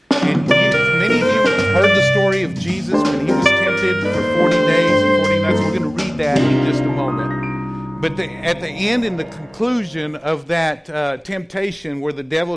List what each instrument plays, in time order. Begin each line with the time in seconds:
0.11 snare
0.23 high tom
0.35 mid tom
0.46 upright bass C2, grand piano G3 C4 F4 A#4, open hi-hat
0.51 alto saxophone D5
0.71 alto saxophone A#4, kick, ride
1.08 grand piano F3 A#3 D#4 A4, alto saxophone A#4, open hi-hat
1.20 upright bass G1, alto saxophone C5, open hi-hat
1.44 alto saxophone A#4, snare
1.58 upright bass G2, cross-stick, closed hi-hat
1.82 alto saxophone D5, open hi-hat
1.95 upright bass C2, open hi-hat
2.32 closed hi-hat
2.44 upright bass F2
2.56 upright bass G2, open hi-hat
2.68 upright bass D#2, open hi-hat
2.92 grand piano A3 D4 G4 C5
3.05 cross-stick, closed hi-hat
3.28 grand piano G3 C4 F4 A#4, open hi-hat
3.42 upright bass G2, open hi-hat
3.46 alto saxophone D5
3.67 alto saxophone A#4
3.77 closed hi-hat
4.01 grand piano A#3 D#4 A4 D5, open hi-hat
4.05 alto saxophone C5
4.13 upright bass D#2, open hi-hat
4.38 grand piano A3 D4 G4 C5
4.51 cross-stick, closed hi-hat
4.74 muted upright bass stroke, open hi-hat
4.87 upright bass G2, grand piano A3 D4 G4 C5, open hi-hat
5.24 closed hi-hat
5.48 grand piano F3 A#3 D#4 A4
5.61 upright bass D#2, open hi-hat
5.98 cross-stick, closed hi-hat
6.23 open hi-hat
6.32 upright bass C2, grand piano C3 G3, kick, crash
6.36 grand piano D4 D#4
6.41 grand piano F4 A#4
6.60 cymbal swell
6.74 grand piano D5
6.80 grand piano F5
6.89 grand piano A5
6.98 grand piano C6
7.08 grand piano D#6
7.19 grand piano G6
7.31 grand piano A#6
7.43 grand piano D7